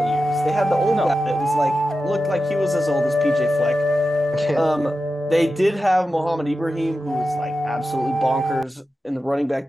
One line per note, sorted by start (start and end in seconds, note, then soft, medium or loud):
0.00 5.85 D3 soft
0.00 0.51 F#5 medium
0.49 1.42 G5 medium
1.40 1.92 A5 medium
1.91 2.02 D#5 medium
2.00 5.47 D5 medium
6.02 8.63 D3 soft
7.06 7.83 F#5 medium
7.82 8.63 G5 medium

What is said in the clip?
of years. They had the old No. guy that was like looked like he was as old as PJ Fleck. Yeah. Um, they did have Mohamed Ibrahim, who was like absolutely bonkers in the running back